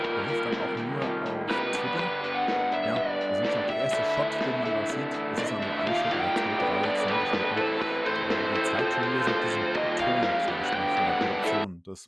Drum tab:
CC |--------|--------|--------|x-------|
RD |--------|--------|--------|-xxxxxxx|
HH |xxxxxxxx|xxxxxxxx|xxxxxxxx|--------|
SD |--o---o-|--o---o-|--o---o-|--o---o-|
BD |o---o--o|o---o--o|o---o--o|o---o---|

CC |--------|--------|
RD |xxxxxxxx|xxxxxxxx|
HH |--------|--------|
SD |--o---o-|--o---o-|
BD |o---o---|o---o---|